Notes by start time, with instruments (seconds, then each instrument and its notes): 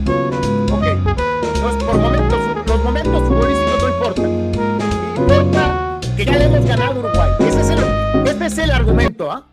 0.05 upright bass D#2, upright piano C#3 F#3 B3 F4, trumpet C#5, ride
0.31 trumpet B4, snare
0.42 upright bass G#2, hi-hat pedal, ride
0.68 trumpet C#5, kick, ride
0.80 upright bass F#2, trumpet D#5
1.05 trumpet G#4, kick
1.17 upright bass D#2, trumpet B4, ride
1.43 trumpet A#4, snare, ride
1.54 upright bass C#2, hi-hat pedal, ride
1.80 trumpet C#5, ride
1.91 upright bass B1, upright piano D#3 G#3 C#4 F#4, trumpet D#5, hi-hat pedal
2.17 trumpet G#4, ride
2.29 upright bass D#2, trumpet A#4, ride
2.55 trumpet G#4
2.66 upright bass C#2, trumpet A#4, hi-hat pedal, ride
3.04 upright bass B1, upright piano E3 A3 D4 G4, trumpet B4, ride
3.29 upright piano D#3 G#3 C#4 F#4, trumpet C#5
3.41 upright bass D#2, ride
3.67 snare, ride
3.77 upright bass F2, hi-hat pedal, ride
4.04 ride
4.15 upright bass F#2, upright piano F3 A#3 D#4 G#4, ride
4.53 upright bass G#2, ride
4.57 trumpet A#4
4.79 trumpet G#4, snare
4.90 upright bass F2, hi-hat pedal, ride
5.16 upright piano C#3 F#3 B3 F4, trumpet B4, ride
5.27 upright bass F#2, trumpet C#5, ride
5.53 trumpet F#4, snare, ride
5.65 upright bass D#2
6.02 upright bass B1, hi-hat pedal, ride
6.27 upright piano C#3 F#3 B3 F4, ride
6.39 upright bass A#1, ride
6.65 snare
6.76 upright bass G#1, trumpet B4, ride
7.03 trumpet D#5
7.13 upright bass F1, hi-hat pedal, ride
7.39 upright piano D#3 G#3 C#4 F#4, trumpet B4, snare
7.51 upright bass F#1, trumpet A#4, ride
7.77 trumpet D#5, snare, ride
7.88 upright bass G#1
8.14 upright piano D#3 G#3 C#4 F#4
8.25 upright bass C#2, hi-hat pedal, ride
8.51 ride
8.62 upright bass B1, mid tom
8.76 mid tom
8.88 upright piano D#3 G#3 C#4 F#4, mid tom
9.00 upright bass D#2, trumpet C#5, kick, crash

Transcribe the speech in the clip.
Ok. Entonces, por momentos, los momentos futbolísticos no importan. Importa que ya hemos ganado Uruguay. Ese es el, este es el argumento, ¿ah?